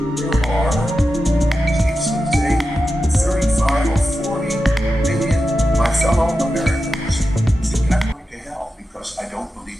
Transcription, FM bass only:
0.34 A#1
0.72 A#2
1.26 A#1
1.41 A#1
1.80 A#1
2.50 A#1
3.04 D2
3.15 A1
3.42 A1
3.58 A1
3.96 A1
4.66 A1
5.04 A2
5.58 A1
5.74 A1
6.12 A1
7.20 G1
7.36 A2
7.47 A#1
7.74 A#1
7.90 A#1

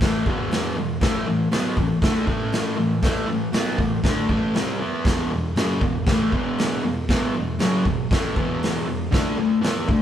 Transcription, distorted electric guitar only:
0.02 A2 E3 A3
0.27 E2 B2 E3
0.76 E2 B2
1.01 A2 E3 A3
1.27 A2 E3
1.52 B2 F#3 B3
1.78 A2 E3
2.02 D3 A3 D4
2.26 A2 E3 A3
2.77 A2 E3
3.02 A2 E3 A3
3.27 A2 E3
3.53 B2 F#3 B3
3.79 A2 E3
4.04 D3 A3 D4
4.30 A2 E3 A3
4.55 C3 G3 C4
4.80 E3 B3 E4
5.06 E2 B2 E3
5.31 E2 B2
5.56 F#2 C#3 F#3
5.82 E2 B2
6.06 A2 E3 A3
6.33 E2 B2 E3
6.84 E2 B2
7.09 E2 B2 E3
7.35 E2 B2
7.59 F#2 C#3 F#3
7.85 E2 B2
8.11 A2 E3 A3
8.36 E2 B2 E3
8.87 E2 B2
9.11 D3 A3 D4
9.38 D3 A3
9.61 E3 B3 E4
9.88 D3 A3

